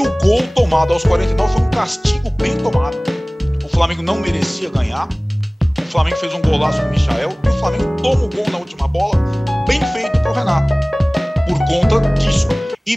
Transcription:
0.04 E2 C#5, closed hi-hat
0.22 kick, closed hi-hat
0.37 snare, closed hi-hat
0.58 kick, closed hi-hat
0.71 C#2 B4, closed hi-hat
0.92 closed hi-hat
1.05 F#1 A3 E4 G#4 A4, kick, closed hi-hat
1.25 closed hi-hat
1.38 F#4, closed hi-hat
1.58 G#1, kick, closed hi-hat
1.72 snare, closed hi-hat
1.92 closed hi-hat
2.05 F#1 G#4, kick, closed hi-hat
2.26 closed hi-hat
2.39 B1 D#3 A3 C#4 A4, closed hi-hat
2.59 closed hi-hat
2.73 B4, kick, closed hi-hat
2.92 closed hi-hat
3.05 A4, snare, closed hi-hat
3.28 closed hi-hat
3.40 C#2, closed hi-hat
3.61 closed hi-hat
3.73 E2, kick, closed hi-hat
3.94 closed hi-hat
4.07 F#3 G#3 C#4, closed hi-hat
4.28 F#2, closed hi-hat
4.42 snare, closed hi-hat
4.62 closed hi-hat
4.75 E2, kick, closed hi-hat
4.96 closed hi-hat
5.10 G#2, closed hi-hat
5.30 closed hi-hat
5.43 closed hi-hat
5.61 kick, closed hi-hat
5.76 snare, closed hi-hat
5.97 kick, closed hi-hat
6.10 C#5, closed hi-hat
6.31 closed hi-hat
6.44 B1 C#3 D3 A3, kick, closed hi-hat
6.64 D#5, closed hi-hat
6.77 D5, closed hi-hat
6.97 C#2, kick, closed hi-hat
7.10 snare, closed hi-hat
7.31 closed hi-hat
7.44 B1 C#5, kick, closed hi-hat
7.64 B4, closed hi-hat
7.78 E2 F#3 G#3 D4 G#4, closed hi-hat
7.98 closed hi-hat
8.11 kick, closed hi-hat
8.31 snare, closed hi-hat
8.45 snare, closed hi-hat
8.67 closed hi-hat
8.79 D2, closed hi-hat
9.00 closed hi-hat
9.13 A1 F#3 B3 C#4, kick, closed hi-hat
9.33 closed hi-hat
9.47 G#5, closed hi-hat
9.67 B1, closed hi-hat
9.81 F#5, snare, closed hi-hat
10.01 D#5, closed hi-hat
10.14 A1, kick, closed hi-hat
10.25 C#5
10.35 closed hi-hat
10.48 C#2 E5, closed hi-hat
10.68 D#5, closed hi-hat
10.82 closed hi-hat
10.93 C#5
11.00 kick, closed hi-hat
11.14 D#5, snare, closed hi-hat
11.36 E5, kick, closed hi-hat
11.49 C#2, closed hi-hat
11.60 F#5
11.70 closed hi-hat
11.83 F#1 G#3 A3 B3 E4 E5, kick, closed hi-hat
12.03 D#5, closed hi-hat
12.16 closed hi-hat
12.27 C#5
12.36 G#1, kick, closed hi-hat
12.49 B4, snare, closed hi-hat
12.70 A4, closed hi-hat

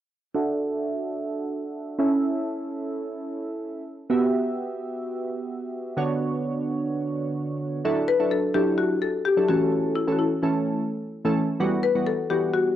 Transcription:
0.35 D4 F#4 A4 E5
1.98 C#4 E4 A4 E5
4.10 B3 F#4 G4 E5
5.97 D3 B3 D4 F#4 C#5
7.85 F#3 D4 E4 A4
8.08 B4
8.19 F#3 D4 E4 A4
8.31 A4
8.54 F#3 D4 E4 G4 A4
8.78 F#4
9.02 A4
9.25 G4
9.37 F#3 D4 E4 A4
9.48 E3 A3 C#4 F#4 A4
9.95 E4
10.07 E3 A3 C#4 A4
10.12 F#4
10.19 E4
10.42 E3 A3 C#4 A4
11.25 E3 A3 C#4 A4
11.60 E3 G3 B3 F#4
11.83 B4
11.95 E3 G3 B3 F#4
12.06 A4
12.30 E3 G3 B3 F#4 G4
12.54 F#4

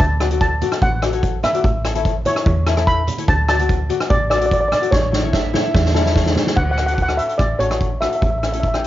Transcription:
0.00 D2 A5, closed hi-hat
0.20 F#4 A4 D5, cross-stick, closed hi-hat
0.31 F#4 A4 D5, closed hi-hat, high conga
0.41 A5, kick, closed hi-hat
0.62 F#4 A4 D5, closed hi-hat, high conga, low conga
0.72 cross-stick, closed hi-hat
0.82 A1 F#5, kick, closed hi-hat, low conga
0.92 high conga
1.02 F#4 A4 D5, cross-stick, closed hi-hat
1.13 F#4 A4 C#5, closed hi-hat
1.23 kick, closed hi-hat
1.43 E5, cross-stick, closed hi-hat, low conga
1.53 F#4 A4 D5, closed hi-hat, high conga
1.64 A1, kick, closed hi-hat
1.84 E4 A4 C#5, cross-stick, closed hi-hat
1.95 E4 A4 C#5, closed hi-hat, high conga
2.05 kick, closed hi-hat
2.25 E4 A4 C#5, closed hi-hat, high conga, low conga
2.36 cross-stick, closed hi-hat
2.46 E2, kick, closed hi-hat, low conga
2.56 high conga
2.66 E4 A4 C#5, cross-stick, closed hi-hat
2.77 E4 A4 C#5, cross-stick, closed hi-hat
2.87 B5, kick, closed hi-hat
3.07 closed hi-hat, low conga
3.18 E4 A4 C#5, closed hi-hat, high conga
3.28 D2 A5, kick, closed hi-hat
3.49 F#4 A4 D5 A5, cross-stick, closed hi-hat
3.59 F#4 A4 D5, closed hi-hat, high conga
3.69 kick, closed hi-hat
3.89 F#4 A4 D5, closed hi-hat, high conga
4.00 cross-stick, closed hi-hat
4.10 A1 D5, kick, closed hi-hat, low conga
4.20 high conga
4.30 F#4 A4 D5, cross-stick, closed hi-hat
4.38 F#4 A4 D5, closed hi-hat
4.46 D5
4.51 D5, kick, closed hi-hat
4.60 D5
4.68 D5, cross-stick, closed hi-hat, low conga
4.75 D5
4.82 F#4 A4 D5, closed hi-hat
4.91 A1 C#5, kick, snare
5.03 high conga
5.12 E4 A4 C#5, snare
5.23 E4 A4 C#5, high conga
5.33 E5, kick, snare
5.53 E4 A4 C#5 E5, snare, low conga
5.74 E2, kick, snare, low conga
5.85 snare, high conga
5.94 E4 A4 C#5, snare, low conga
6.05 E4 A4 C#5, snare
6.16 C#5, kick, snare
6.26 snare
6.36 snare, low conga
6.46 E4 A4 C#5, snare, high conga
6.57 D2 F#5, kick, crash
6.64 F#5
6.71 F#5
6.77 D4 F#4 A4 F#5, cross-stick, closed hi-hat
6.86 D4 F#4 A4 F#5, closed hi-hat
6.94 F#5, kick, closed hi-hat
7.02 F#5
7.08 D4 F#4 A4, cross-stick
7.17 E5, closed hi-hat
7.29 closed hi-hat
7.38 A1 D5, kick, cross-stick, closed hi-hat
7.59 A1 D4 F#4 A4 C#5, closed hi-hat
7.70 D4 F#4 A4, cross-stick, closed hi-hat
7.81 kick, closed hi-hat
8.01 D4 F#4 A4 E5, cross-stick, closed hi-hat
8.09 E5, closed hi-hat
8.16 E5
8.22 A1, kick, closed hi-hat
8.31 E5
8.38 E5
8.43 C#4 E4 A4 E5, cross-stick, closed hi-hat
8.53 C#4 E4 A4 E5, closed hi-hat
8.60 E5, kick, closed hi-hat
8.68 E5
8.74 C#4 E4 G4, cross-stick

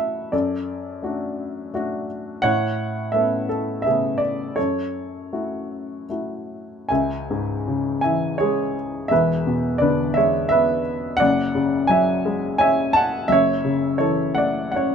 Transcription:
Already playing: F#2 A3 E4 F#4 E5 F#5 A5 B5
0.32 F#2 A4 D5
1.02 A3 D4 F#4
1.74 A3 D4 F#4
2.42 A2 C#5 F#5
3.12 A3 B3 C#4 A4 E5
3.49 A4
3.82 E5
3.86 C#3 A3 B3 G#4
4.18 D5
4.56 F#2 A4 C#5
5.33 A3 E4 F#4
6.10 A3 E4 F#4
6.89 C#2 E5 G#5
7.31 G#2
7.68 C#3
8.01 E3 E5 G#5
8.38 G#4 C#5
8.42 G#3
9.08 E1 E2 B4 E5
9.47 B2
9.78 D3 B4 D5
10.14 G#3 C#5 E5
10.49 B3 B4 E5
11.17 D5 F#5
11.21 F#1 F#2
11.55 C#3
11.87 F#3 E5 G#5
12.26 G#3
12.58 C#4 E5 G#5
12.93 F#5 A5
13.28 F#1 F#2 E5
13.32 C#5
13.65 C#3
13.98 E3 A4 C#5
14.35 A3 D5 F#5
14.72 C#4 F#5
14.76 C#5

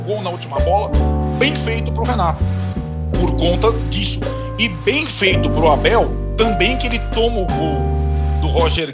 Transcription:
Already playing: A#2 D#3 A#3 C4 D#4 G4 G5
0.56 D#2 D5, snare
0.88 D3 A3
0.93 D2 C4, brush sweep, snare
1.00 F#4
2.04 brush sweep, snare, hi-hat pedal
2.40 F#2
2.76 D#2
3.13 A1 C4 D4 F#4, brush sweep, snare
4.22 brush sweep, snare, hi-hat pedal
4.26 C5
5.27 D3 C5, brush sweep
5.31 G1 G3 A#3 F4 D5
6.40 brush sweep, snare, hi-hat pedal
6.45 F5
7.12 snare
7.48 D2 C3 A#3 G4 G5, brush sweep, snare
8.59 brush sweep, snare, hi-hat pedal

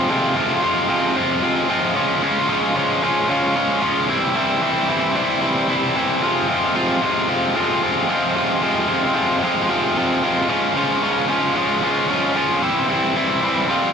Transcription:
Already playing: F4
0.09 F2 C3 F3 G#3 C4 F4
0.35 F2 C3 F3 G#3 C4 F4
0.62 F2 C3 F3 G#3 C4 F4
0.89 F2 C3 F3 G#3 C4 F4
1.15 F2 C3 F3 G#3 C4 F4
1.42 F2 C3 F3 G#3 C4 F4
1.68 F2 C3 F3 G#3 C4 F4
1.95 C#3 F3 G#3 C#4 F4
2.22 C#3 F3 G#3 C#4 F4
2.49 C#3 F3 G#3 C#4 F4
2.75 C#3 F3 G#3 C#4 F4
3.02 C#3 F3 G#3 C#4 F4
3.29 C#3 F3 G#3 C#4 F4
3.55 C#3 F3 G#3 C#4 F4
3.82 C#3 F3 G#3 C#4 F4
4.08 C3 E3 G3 C4 E4
4.35 C3 E3 G3 C4 E4
4.61 C3 E3 G3 C4 E4
4.88 C3 E3 G3 C4 E4
5.15 C3 E3 G3 C4 E4
5.42 C3 E3 G3 C4 E4
5.69 C3 E3 G3 C4 E4
5.95 C3 E3 G3 C4 E4
6.22 F2 C3 F3 G#3 C4 F4
6.48 F2 C3 F3 G#3 C4 F4
6.75 F2 C3 F3 G#3 C4 F4
7.01 F2 C3 F3 G#3 C4 F4
7.29 F2 C3 F3 G#3 C4 F4
7.55 F2 C3 F3 G#3 C4 F4
7.82 F2 C3 F3 G#3 C4 F4
8.08 F2 C3 F3 G#3 C4 F4
8.35 F2 C3 F3 G#3 C4 F4
8.62 F2 C3 F3 G#3 C4 F4
8.88 F2 C3 F3 G#3 C4 F4
9.15 F2 C3 F3 G#3 C4 F4
9.42 F2 C3 F3 G#3 C4 F4
9.69 F2 C3 F3 G#3 C4 F4
9.96 F2 C3 F3 G#3 C4 F4
10.23 F2 C3 F3 G#3 C4 F4
10.49 C#3 F3 G#3 C#4 F4
10.76 C#3 F3 G#3 C#4 F4
11.03 C#3 F3 G#3 C#4 F4
11.29 C#3 F3 G#3 C#4 F4
11.56 C#3 F3 G#3 C#4 F4
11.83 C#3 F3 G#3 C#4 F4
12.09 C#3 F3 G#3 C#4 F4
12.36 C#3 F3 G#3 C#4 F4
12.62 C3 E3 G3 C4 E4
12.89 C3 E3 G3 C4 E4
13.15 C3 E3 G3 C4 E4
13.42 C3 E3 G3 C4 E4
13.69 F3 G3 C4 F4

